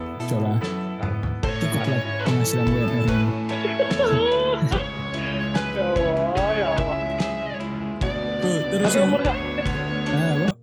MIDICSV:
0, 0, Header, 1, 6, 480
1, 0, Start_track
1, 0, Tempo, 821918
1, 838, Time_signature, 4, 2, 24, 8
1, 6136, End_track
2, 0, Start_track
2, 0, Title_t, "Lead electric guitar"
2, 0, Program_c, 0, 29
2, 843, Note_on_c, 0, 73, 106
2, 1283, Note_on_c, 0, 71, 64
2, 1293, Note_off_c, 0, 73, 0
2, 1316, Note_off_c, 0, 71, 0
2, 1318, Note_on_c, 0, 69, 83
2, 1799, Note_off_c, 0, 69, 0
2, 1801, Note_on_c, 0, 71, 89
2, 1865, Note_off_c, 0, 71, 0
2, 2050, Note_on_c, 0, 73, 92
2, 2500, Note_off_c, 0, 73, 0
2, 2771, Note_on_c, 0, 73, 84
2, 3242, Note_on_c, 0, 71, 85
2, 3259, Note_off_c, 0, 73, 0
2, 3464, Note_off_c, 0, 71, 0
2, 3479, Note_on_c, 0, 73, 88
2, 3544, Note_off_c, 0, 73, 0
2, 3718, Note_on_c, 0, 73, 102
2, 3955, Note_off_c, 0, 73, 0
2, 3957, Note_on_c, 0, 76, 103
2, 4414, Note_off_c, 0, 76, 0
2, 4688, Note_on_c, 0, 74, 119
2, 5166, Note_on_c, 0, 71, 103
2, 5177, Note_off_c, 0, 74, 0
2, 5409, Note_off_c, 0, 71, 0
2, 5412, Note_on_c, 0, 73, 80
2, 6136, Note_off_c, 0, 73, 0
2, 6136, End_track
3, 0, Start_track
3, 0, Title_t, "Clean electric guitar"
3, 0, Program_c, 1, 27
3, 0, Note_on_c, 1, 52, 72
3, 0, Note_on_c, 1, 59, 58
3, 0, Note_on_c, 1, 64, 54
3, 0, Note_on_c, 1, 69, 61
3, 114, Note_off_c, 1, 69, 0
3, 116, Note_on_c, 1, 69, 53
3, 350, Note_off_c, 1, 59, 0
3, 357, Note_on_c, 1, 59, 60
3, 359, Note_off_c, 1, 64, 0
3, 361, Note_on_c, 1, 64, 58
3, 362, Note_off_c, 1, 69, 0
3, 365, Note_on_c, 1, 69, 67
3, 590, Note_off_c, 1, 59, 0
3, 597, Note_on_c, 1, 59, 59
3, 885, Note_off_c, 1, 59, 0
3, 959, Note_off_c, 1, 52, 0
3, 1181, Note_off_c, 1, 64, 0
3, 1181, Note_off_c, 1, 69, 0
3, 1318, Note_on_c, 1, 61, 61
3, 1322, Note_on_c, 1, 64, 63
3, 1326, Note_on_c, 1, 69, 68
3, 1554, Note_off_c, 1, 64, 0
3, 1557, Note_on_c, 1, 64, 55
3, 1796, Note_off_c, 1, 61, 0
3, 1798, Note_on_c, 1, 61, 65
3, 2036, Note_off_c, 1, 64, 0
3, 2038, Note_on_c, 1, 64, 54
3, 2273, Note_off_c, 1, 69, 0
3, 2280, Note_on_c, 1, 69, 74
3, 2519, Note_off_c, 1, 64, 0
3, 2521, Note_on_c, 1, 64, 58
3, 2760, Note_on_c, 1, 49, 77
3, 2807, Note_off_c, 1, 69, 0
3, 3234, Note_off_c, 1, 61, 0
3, 3236, Note_on_c, 1, 61, 70
3, 3237, Note_off_c, 1, 64, 0
3, 3239, Note_on_c, 1, 64, 60
3, 3243, Note_on_c, 1, 68, 69
3, 3471, Note_off_c, 1, 64, 0
3, 3478, Note_on_c, 1, 64, 67
3, 3711, Note_off_c, 1, 61, 0
3, 3718, Note_on_c, 1, 61, 67
3, 3952, Note_off_c, 1, 64, 0
3, 3959, Note_on_c, 1, 64, 52
3, 4189, Note_off_c, 1, 68, 0
3, 4196, Note_on_c, 1, 68, 78
3, 4430, Note_off_c, 1, 64, 0
3, 4437, Note_on_c, 1, 64, 65
3, 4679, Note_off_c, 1, 49, 0
3, 4725, Note_off_c, 1, 64, 0
3, 4725, Note_off_c, 1, 68, 0
3, 4726, Note_off_c, 1, 61, 0
3, 5158, Note_on_c, 1, 59, 65
3, 5160, Note_on_c, 1, 62, 66
3, 5165, Note_on_c, 1, 66, 61
3, 5392, Note_off_c, 1, 62, 0
3, 5398, Note_on_c, 1, 62, 57
3, 5629, Note_off_c, 1, 59, 0
3, 5636, Note_on_c, 1, 59, 70
3, 5870, Note_off_c, 1, 62, 0
3, 5877, Note_on_c, 1, 62, 54
3, 6116, Note_off_c, 1, 66, 0
3, 6118, Note_on_c, 1, 66, 76
3, 6136, Note_off_c, 1, 59, 0
3, 6136, Note_off_c, 1, 62, 0
3, 6136, Note_off_c, 1, 66, 0
3, 6136, End_track
4, 0, Start_track
4, 0, Title_t, "Grand piano"
4, 0, Program_c, 2, 0
4, 0, Control_c, 2, 64, 127
4, 0, Note_on_c, 2, 52, 61
4, 0, Note_on_c, 2, 59, 45
4, 0, Note_on_c, 2, 64, 56
4, 0, Note_on_c, 2, 69, 49
4, 106, Note_off_c, 2, 64, 0
4, 115, Note_on_c, 2, 64, 52
4, 348, Note_off_c, 2, 69, 0
4, 356, Note_on_c, 2, 69, 51
4, 812, Note_off_c, 2, 59, 0
4, 814, Note_off_c, 2, 52, 0
4, 815, Note_off_c, 2, 64, 0
4, 823, Note_off_c, 2, 69, 0
4, 834, Note_on_c, 2, 69, 66
4, 846, Control_c, 2, 64, 0
4, 950, Control_c, 2, 64, 127
4, 952, Note_on_c, 2, 64, 51
4, 1080, Note_on_c, 2, 61, 59
4, 1188, Note_off_c, 2, 64, 0
4, 1197, Note_on_c, 2, 64, 52
4, 1317, Note_on_c, 2, 52, 63
4, 1431, Note_off_c, 2, 64, 0
4, 1439, Note_on_c, 2, 64, 48
4, 1557, Note_on_c, 2, 57, 54
4, 1669, Note_off_c, 2, 64, 0
4, 1678, Note_on_c, 2, 64, 51
4, 1787, Note_off_c, 2, 57, 0
4, 1795, Note_on_c, 2, 57, 61
4, 1904, Note_off_c, 2, 64, 0
4, 1913, Note_on_c, 2, 64, 52
4, 2016, Note_off_c, 2, 61, 0
4, 2026, Note_off_c, 2, 57, 0
4, 2035, Note_on_c, 2, 57, 58
4, 2146, Note_off_c, 2, 64, 0
4, 2155, Note_on_c, 2, 64, 52
4, 2254, Note_off_c, 2, 52, 0
4, 2264, Note_off_c, 2, 57, 0
4, 2273, Note_on_c, 2, 57, 58
4, 2388, Note_off_c, 2, 64, 0
4, 2397, Note_on_c, 2, 64, 56
4, 2508, Note_off_c, 2, 57, 0
4, 2516, Note_on_c, 2, 57, 56
4, 2630, Note_off_c, 2, 64, 0
4, 2639, Note_on_c, 2, 64, 53
4, 2733, Note_off_c, 2, 69, 0
4, 2750, Note_off_c, 2, 57, 0
4, 2755, Note_off_c, 2, 64, 0
4, 2760, Note_on_c, 2, 49, 67
4, 2766, Control_c, 2, 64, 0
4, 2880, Control_c, 2, 64, 127
4, 2881, Note_on_c, 2, 56, 55
4, 3001, Note_on_c, 2, 64, 54
4, 3114, Note_off_c, 2, 56, 0
4, 3123, Note_on_c, 2, 56, 51
4, 3240, Note_on_c, 2, 68, 68
4, 3352, Note_off_c, 2, 56, 0
4, 3361, Note_on_c, 2, 56, 50
4, 3475, Note_off_c, 2, 64, 0
4, 3483, Note_on_c, 2, 64, 60
4, 3595, Note_off_c, 2, 56, 0
4, 3603, Note_on_c, 2, 56, 53
4, 3714, Note_off_c, 2, 49, 0
4, 3722, Note_on_c, 2, 49, 69
4, 3833, Note_off_c, 2, 56, 0
4, 3842, Note_on_c, 2, 56, 56
4, 3952, Note_off_c, 2, 64, 0
4, 3961, Note_on_c, 2, 64, 54
4, 4072, Note_off_c, 2, 56, 0
4, 4080, Note_on_c, 2, 56, 52
4, 4176, Note_off_c, 2, 68, 0
4, 4201, Note_on_c, 2, 68, 60
4, 4314, Note_off_c, 2, 56, 0
4, 4323, Note_on_c, 2, 56, 56
4, 4435, Note_off_c, 2, 64, 0
4, 4444, Note_on_c, 2, 64, 55
4, 4553, Note_off_c, 2, 56, 0
4, 4562, Note_on_c, 2, 56, 58
4, 4657, Note_off_c, 2, 49, 0
4, 4665, Note_off_c, 2, 68, 0
4, 4674, Note_off_c, 2, 64, 0
4, 4676, Note_off_c, 2, 56, 0
4, 4683, Note_on_c, 2, 47, 73
4, 4685, Control_c, 2, 64, 0
4, 4801, Control_c, 2, 64, 127
4, 4803, Note_on_c, 2, 59, 56
4, 4922, Note_on_c, 2, 62, 62
4, 5038, Note_off_c, 2, 59, 0
4, 5047, Note_on_c, 2, 59, 56
4, 5163, Note_on_c, 2, 66, 63
4, 5272, Note_off_c, 2, 59, 0
4, 5281, Note_on_c, 2, 59, 50
4, 5396, Note_off_c, 2, 62, 0
4, 5405, Note_on_c, 2, 62, 58
4, 5515, Note_off_c, 2, 59, 0
4, 5524, Note_on_c, 2, 59, 55
4, 5643, Note_on_c, 2, 50, 65
4, 5759, Note_off_c, 2, 59, 0
4, 5767, Note_on_c, 2, 59, 52
4, 5876, Note_off_c, 2, 62, 0
4, 5885, Note_on_c, 2, 62, 61
4, 5994, Note_off_c, 2, 59, 0
4, 6003, Note_on_c, 2, 59, 51
4, 6097, Note_off_c, 2, 66, 0
4, 6136, Note_off_c, 2, 47, 0
4, 6136, Note_off_c, 2, 50, 0
4, 6136, Note_off_c, 2, 59, 0
4, 6136, Note_off_c, 2, 62, 0
4, 6136, End_track
5, 0, Start_track
5, 0, Title_t, "Cello section"
5, 0, Program_c, 3, 48
5, 0, Note_on_c, 3, 40, 92
5, 95, Note_off_c, 3, 40, 0
5, 113, Note_on_c, 3, 47, 77
5, 339, Note_off_c, 3, 47, 0
5, 355, Note_on_c, 3, 42, 81
5, 580, Note_off_c, 3, 42, 0
5, 596, Note_on_c, 3, 44, 81
5, 820, Note_off_c, 3, 44, 0
5, 838, Note_on_c, 3, 45, 98
5, 1174, Note_off_c, 3, 45, 0
5, 1198, Note_on_c, 3, 44, 76
5, 1535, Note_off_c, 3, 44, 0
5, 1558, Note_on_c, 3, 45, 97
5, 1781, Note_off_c, 3, 45, 0
5, 1797, Note_on_c, 3, 45, 112
5, 2254, Note_off_c, 3, 45, 0
5, 2279, Note_on_c, 3, 40, 100
5, 2517, Note_on_c, 3, 38, 89
5, 2518, Note_off_c, 3, 40, 0
5, 2741, Note_off_c, 3, 38, 0
5, 2760, Note_on_c, 3, 37, 102
5, 3456, Note_off_c, 3, 37, 0
5, 3482, Note_on_c, 3, 37, 107
5, 3703, Note_off_c, 3, 37, 0
5, 3720, Note_on_c, 3, 37, 106
5, 4416, Note_off_c, 3, 37, 0
5, 4439, Note_on_c, 3, 37, 86
5, 4662, Note_off_c, 3, 37, 0
5, 4681, Note_on_c, 3, 38, 93
5, 5016, Note_off_c, 3, 38, 0
5, 5043, Note_on_c, 3, 37, 82
5, 5377, Note_off_c, 3, 37, 0
5, 5400, Note_on_c, 3, 38, 110
5, 5622, Note_off_c, 3, 38, 0
5, 5641, Note_on_c, 3, 38, 120
5, 6096, Note_off_c, 3, 38, 0
5, 6136, End_track
6, 0, Start_track
6, 0, Title_t, "Drums"
6, 117, Note_on_c, 9, 42, 73
6, 175, Note_off_c, 9, 42, 0
6, 366, Note_on_c, 9, 38, 51
6, 425, Note_off_c, 9, 38, 0
6, 600, Note_on_c, 9, 45, 77
6, 659, Note_off_c, 9, 45, 0
6, 720, Note_on_c, 9, 43, 78
6, 778, Note_off_c, 9, 43, 0
6, 837, Note_on_c, 9, 36, 124
6, 837, Note_on_c, 9, 49, 98
6, 895, Note_off_c, 9, 36, 0
6, 896, Note_off_c, 9, 49, 0
6, 1075, Note_on_c, 9, 51, 60
6, 1134, Note_off_c, 9, 51, 0
6, 1320, Note_on_c, 9, 51, 73
6, 1324, Note_on_c, 9, 38, 115
6, 1378, Note_off_c, 9, 51, 0
6, 1383, Note_off_c, 9, 38, 0
6, 1558, Note_on_c, 9, 36, 88
6, 1562, Note_on_c, 9, 51, 55
6, 1617, Note_off_c, 9, 36, 0
6, 1620, Note_off_c, 9, 51, 0
6, 1680, Note_on_c, 9, 51, 43
6, 1738, Note_off_c, 9, 51, 0
6, 1797, Note_on_c, 9, 36, 72
6, 1799, Note_on_c, 9, 51, 82
6, 1855, Note_off_c, 9, 36, 0
6, 1858, Note_off_c, 9, 51, 0
6, 2037, Note_on_c, 9, 51, 59
6, 2095, Note_off_c, 9, 51, 0
6, 2281, Note_on_c, 9, 51, 75
6, 2284, Note_on_c, 9, 38, 120
6, 2339, Note_off_c, 9, 51, 0
6, 2342, Note_off_c, 9, 38, 0
6, 2519, Note_on_c, 9, 51, 49
6, 2578, Note_off_c, 9, 51, 0
6, 2758, Note_on_c, 9, 36, 114
6, 2758, Note_on_c, 9, 51, 77
6, 2816, Note_off_c, 9, 51, 0
6, 2817, Note_off_c, 9, 36, 0
6, 2999, Note_on_c, 9, 51, 52
6, 3057, Note_off_c, 9, 51, 0
6, 3241, Note_on_c, 9, 51, 68
6, 3245, Note_on_c, 9, 38, 119
6, 3299, Note_off_c, 9, 51, 0
6, 3304, Note_off_c, 9, 38, 0
6, 3480, Note_on_c, 9, 36, 87
6, 3484, Note_on_c, 9, 51, 60
6, 3539, Note_off_c, 9, 36, 0
6, 3543, Note_off_c, 9, 51, 0
6, 3600, Note_on_c, 9, 51, 37
6, 3658, Note_off_c, 9, 51, 0
6, 3719, Note_on_c, 9, 36, 78
6, 3722, Note_on_c, 9, 51, 88
6, 3778, Note_off_c, 9, 36, 0
6, 3780, Note_off_c, 9, 51, 0
6, 3956, Note_on_c, 9, 51, 61
6, 3961, Note_on_c, 9, 36, 102
6, 4015, Note_off_c, 9, 51, 0
6, 4019, Note_off_c, 9, 36, 0
6, 4203, Note_on_c, 9, 51, 72
6, 4206, Note_on_c, 9, 38, 121
6, 4261, Note_off_c, 9, 51, 0
6, 4265, Note_off_c, 9, 38, 0
6, 4440, Note_on_c, 9, 51, 51
6, 4498, Note_off_c, 9, 51, 0
6, 4680, Note_on_c, 9, 36, 113
6, 4681, Note_on_c, 9, 51, 81
6, 4738, Note_off_c, 9, 36, 0
6, 4740, Note_off_c, 9, 51, 0
6, 4918, Note_on_c, 9, 51, 56
6, 4977, Note_off_c, 9, 51, 0
6, 5163, Note_on_c, 9, 51, 66
6, 5167, Note_on_c, 9, 38, 111
6, 5221, Note_off_c, 9, 51, 0
6, 5226, Note_off_c, 9, 38, 0
6, 5401, Note_on_c, 9, 36, 97
6, 5405, Note_on_c, 9, 51, 62
6, 5459, Note_off_c, 9, 36, 0
6, 5463, Note_off_c, 9, 51, 0
6, 5639, Note_on_c, 9, 36, 87
6, 5643, Note_on_c, 9, 51, 88
6, 5698, Note_off_c, 9, 36, 0
6, 5701, Note_off_c, 9, 51, 0
6, 5876, Note_on_c, 9, 51, 64
6, 5934, Note_off_c, 9, 51, 0
6, 6136, End_track
0, 0, End_of_file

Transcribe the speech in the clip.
Coba. Cukup lah penghasilan UMR ini. Ya Allah, ya Allah. Tuh, terus Tapi yang, umur sak ah, apa?